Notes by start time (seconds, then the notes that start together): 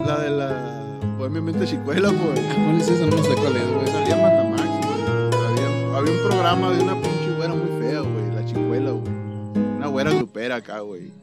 Already playing: C#3 E4
0.50 G#4
1.01 G#2
1.53 G#3 A#3 B3
2.06 D#3 F#4
2.36 G#4
2.56 G#3 A#3 B3
2.80 B4
2.88 A#4
3.06 G#2
3.11 B4
3.17 C#5
3.24 B4
3.37 A#4
3.58 E3 C#4 D#5
3.86 G#4
4.05 G#2 F#4
4.10 E4
4.57 E3 C#4 D#4 G#4
4.82 A#4
5.07 A#2
5.32 B4
5.56 E3 A#3 C#4 C#5
6.04 A#2 A#4
6.31 F#4
6.51 E3 A#3 C#4
6.80 G#4
7.02 D#3 A#4
7.51 A#3 D#4 G4
8.03 A#2
8.54 A#3 D#4 G4
9.05 G#2
9.55 G#3 B3 D#4
10.06 D#3
10.11 F#4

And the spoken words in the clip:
La de la Bohemiamente Chicuela, pues. ¿A cuál es esa? No sé cuál es, güey. Salía Mandamax, güey. Había un, había un programa de una pinche güera muy fea, güey. La chicuela, güey. Una güera grupera acá, güey.